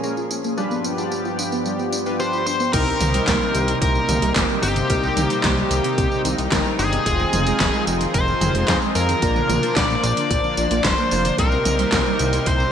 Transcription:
Already playing: A#2 F3 C#4 G#4
0.03 C#4 F4 G#4 A#4, tambourine
0.17 F4, tambourine
0.31 C#4, tambourine
0.44 A#3, tambourine
0.57 G2 G3 B3 D4 F4 G4 B4, tambourine
0.71 B3, tambourine
0.84 D4, tambourine
0.98 D4 F4 G4 D5, tambourine
1.12 G4, tambourine
1.25 F4, tambourine
1.39 D4, tambourine
1.52 B3, tambourine
1.66 G3, tambourine
1.79 B3, tambourine
1.93 D4, tambourine
2.06 D4 F4 G4 B4, tambourine
2.19 D4 F4 G4 B4 C5, tambourine
2.33 F4, tambourine
2.47 D4 C5, tambourine
2.60 B3, tambourine
2.73 C2 A#2 C3 G3 A#3 C4 D#4 G4 A#4, kick, closed hi-hat, crash, tambourine
2.87 C3, tambourine
3.00 C2 D#3, closed hi-hat, mid tom, tambourine
3.14 G3 C4 D#4 G4 C5, closed hi-hat, tambourine
3.28 C2 A#3, kick, snare, clap, closed hi-hat, tambourine
3.41 G3, tambourine
3.55 C2 D#3, closed hi-hat, tambourine
3.68 C3, closed hi-hat, tambourine
3.82 C2 A#2 A#4, kick, closed hi-hat, tambourine
3.95 C3, tambourine
4.09 C2 D#3, closed hi-hat, mid tom, tambourine
4.22 C2 G3, closed hi-hat, tambourine
4.35 G1 A#3 C4 D#4 G4 A#4, kick, snare, clap, closed hi-hat, tambourine
4.49 G3, tambourine
4.62 G1 D#3 C4 D#4 G4 C5, open hi-hat, tambourine
4.76 C3, closed hi-hat, tambourine
4.90 C2 A#2 C4 D#4 G4 A#4, kick, closed hi-hat, tambourine
5.03 C3, tambourine
5.17 C2 D#3, closed hi-hat, mid tom, tambourine
5.30 G3 C4 D#4 G4 C5, closed hi-hat, tambourine
5.44 C2 A#3, kick, snare, clap, closed hi-hat, tambourine
5.57 G3, tambourine
5.71 C2 D#3, closed hi-hat, tambourine
5.84 C3, closed hi-hat, tambourine
5.98 C2 A#2, kick, closed hi-hat, tambourine
6.12 C3, tambourine
6.25 C2 D#3, closed hi-hat, tambourine
6.38 C2 G3, closed hi-hat, tambourine
6.52 G1 A#3 C4 D#4 G4 A#4, kick, snare, clap, closed hi-hat, tambourine
6.65 G3, tambourine
6.79 G1 D#3 C4 D#4 G4 G#4 C5, open hi-hat, tambourine
6.93 C3, closed hi-hat, tambourine
7.06 F1 C3 F3 C4 D#4 F4 G#4, kick, closed hi-hat, tambourine
7.20 D#3, tambourine
7.33 F1 F3, closed hi-hat, mid tom, tambourine
7.47 G#3 C4 D#4 F4 A#4, closed hi-hat, tambourine
7.60 F1 C4, kick, snare, clap, closed hi-hat, tambourine
7.74 G#3, tambourine
7.87 F1 F3, closed hi-hat, tambourine
8.01 D#3, closed hi-hat, tambourine
8.14 F1 C3 C5, kick, closed hi-hat, tambourine
8.28 D#3, tambourine
8.41 F1 F3, closed hi-hat, mid tom, tambourine
8.55 F1 G#3, closed hi-hat, tambourine
8.68 F2 C4 D#4 F4 G#4 C5, kick, snare, clap, closed hi-hat, tambourine
8.82 G#3, tambourine
8.95 F2 F3 C4 D#4 F4 A#4, open hi-hat, tambourine
9.09 D#3, closed hi-hat, tambourine
9.22 A#1 A#2 A#3 D4 F4 A#4, kick, closed hi-hat, tambourine
9.36 D3, mid tom, tambourine
9.49 A#1 F3, closed hi-hat, mid tom, tambourine
9.63 A#3 D4 F4 C5, closed hi-hat, tambourine
9.77 A#1 D4 D5, kick, snare, clap, closed hi-hat, tambourine
9.90 A#3, snare, tambourine
10.03 A#1 F3 D5, closed hi-hat, tambourine
10.17 D3, closed hi-hat, tambourine
10.30 A#1 A#2, kick, closed hi-hat, tambourine
10.44 D3, tambourine
10.57 A#1 F3, closed hi-hat, tambourine
10.71 A#1 A#3, closed hi-hat, tambourine
10.85 F1 D4 C5, kick, snare, clap, closed hi-hat, tambourine
10.98 A#3, tambourine
11.11 F1 F3 A#3 D4 F4 C5, open hi-hat, tambourine
11.25 D3, closed hi-hat, tambourine
11.38 C2 A#2 C3 G3 A#3 C4 D#4 G4 A#4, kick, closed hi-hat, tambourine
11.52 C3, tambourine
11.65 C2 D#3, closed hi-hat, mid tom, tambourine
11.79 G3 C4 D#4 G4 C5, closed hi-hat, tambourine
11.92 C2 A#3, kick, snare, clap, closed hi-hat, tambourine
12.06 G3, tambourine
12.19 C2 D#3, closed hi-hat, tambourine
12.33 C3, closed hi-hat, tambourine
12.46 C2 A#2 C5, kick, closed hi-hat, tambourine
12.60 C3, tambourine

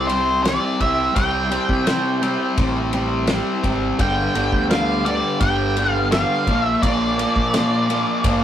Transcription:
Already playing: C2
0.07 C3 G3 C4 C5, ride
0.43 C3 G3 C4 D5, snare, ride
0.80 C2 C3 G3 C4 E5, kick, ride
1.14 C2 C3 G3 C4 G5, kick, ride
1.51 C3 G3 C4, ride
1.69 C3, kick
1.86 C3 G3 C4, snare, ride
2.21 C3 G3 C4, ride
2.58 A1 C3 G3 C4, kick, ride
2.93 C3 G3 C4, ride
3.27 C3 G3 C4, snare, ride
3.63 G#1 C3 G3 C4, kick, ride
3.99 G1 G2 D3 G3 C4 G#4 D#5 G5, kick, ride
4.21 B3 G4 D5
4.35 G1 G2 D3 G3, ride
4.52 D2, kick
4.70 G2 D3 G3 F5, snare, ride
5.05 G2 D3 G3 D5, ride
5.41 G1 G2 D3 G3 G5, kick, ride
5.77 G2 D3 G3, ride
5.91 F5
6.12 G2 D3 G3 F5, snare, ride
6.45 A#1 A#2 A#3 F4 D5, kick, ride
6.49 F3 A#3
6.63 E5
6.82 A#1 A#2 F3 A#3 D5, kick, ride
7.18 A#2 F3 A#3, ride
7.36 A#2, kick
7.54 A#2 F3 A#3, snare, ride
7.90 A#2 F3 A#3, ride
8.24 G1 A#2 F3 A#3, kick, ride

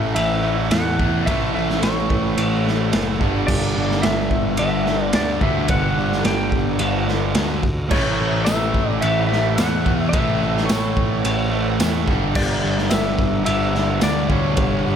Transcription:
Already playing: A1 A2 E3 A3 E5
0.15 A1 E5, ride bell
0.43 A2 E3 A3
0.70 E2 A2 E3 A3 F#5, snare, ride bell
0.99 A2 E3 A3, kick
1.25 A1 A2 E3 A3 E5, kick, ride bell
1.55 A1 E5
1.70 snare
1.82 A1 C#5, snare, ride bell
2.10 kick
2.38 A1, ride bell
2.63 A2 E3 A3, snare
2.92 F#1 A2 E3 A3, snare, ride bell
3.18 G1 G2 D3 G3, kick
3.47 G1 D5, kick, crash
3.77 G1
3.91 snare
4.02 G1 E5, snare, ride bell
4.31 kick
4.57 G1 G2 D3 E5, ride bell
4.62 G3
4.85 G2 D3 G3, snare
5.04 D5
5.13 D2 G2 D3 G3 D5, snare, ride bell
5.40 G2 D3 G3 E5, kick
5.68 G1 F#5, kick, ride bell
5.98 G1
6.12 snare
6.25 G1 G5, snare, ride bell
6.52 kick
6.79 G1 G2 D3 G3, ride bell
7.06 G2 D3 G3, snare
7.35 D2 G2 D3 G3, snare, ride bell
7.63 kick
7.89 A1 A2 E3 C#5, kick, crash
7.93 A3
8.20 A1
8.45 A1 E5, snare, ride bell, tambourine
8.74 kick
9.01 A1 E5, ride bell
9.27 E3 A3 E5
9.32 A2, snare
9.56 E2 A2 E3 A3 F#5, snare, ride bell, tambourine
9.85 A2 E3 A3, kick
10.09 A2 E5
10.13 A1 E3 A3, kick, ride bell
10.42 A1
10.57 snare
10.65 C#5
10.69 A1, snare, ride bell, tambourine
10.97 kick
11.25 A1, ride bell
11.50 E3 A3
11.55 A2
11.79 E2 A2 E3 A3, snare, ride bell, tambourine
12.06 G1 G2 D3 G3, kick
12.35 G1 D5, kick, crash
12.64 G1
12.78 snare
12.90 G1 E5, snare, ride bell, tambourine
13.19 kick
13.44 G1 G2 D3 E5, ride bell
13.48 G3
13.72 G2 D3 G3, snare
14.01 D2 G2 D3 G3 D5, snare, ride bell, tambourine
14.28 G2 D3 G3, kick
14.32 C#5
14.57 G1, kick, ride bell
14.86 G1

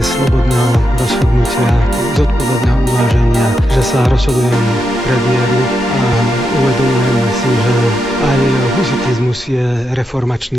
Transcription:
Already playing: F3 A3 C4 F4 A4 C5 F5 C6
0.04 C4 F4 A4, open hi-hat
0.27 F3 A3 C4 F4, kick
0.39 C4 F4 A4
0.51 open hi-hat
0.74 G3 A#3 D4 F4 G4 A#4 D5 A#5, kick
0.98 open hi-hat
1.09 G3 A#3 D4 F4 G4 A#4
1.22 kick
1.45 G3 A#3 D4 F4, open hi-hat
1.57 G3 A#3 D4 F4 C5
1.69 kick
1.80 G3 A#3 D4 F4
1.93 G3 A#3 D4 F4 A#4, open hi-hat
2.16 G3 A#3 D4 F4, kick
2.28 G3 A#3 D4 F4 A#4
2.40 open hi-hat
2.63 G3 A#3 D#4 G4 A#4 D#5, kick
2.87 open hi-hat
2.98 G3 A#3 D#4 G4 A#4
3.11 kick
3.34 G3 A#3 D#4 G4, open hi-hat
3.46 A#3 D#4 A#4
3.58 kick
3.69 G3 A#3 D#4 G4, open hi-hat
3.82 A#3 D#4 G4, open hi-hat
4.05 G3 A#3 D#4 G4, kick
4.17 A#3 D#4 G4
4.29 open hi-hat
4.51 G3 A#3 D4 F4 G4 A#4 F5 A5

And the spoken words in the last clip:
slobodného rozhodnutia, zodpovedného uváženia, že sa rozhodujem pre vieru a uvedomujeme si, že aj huzitizmus je reformačný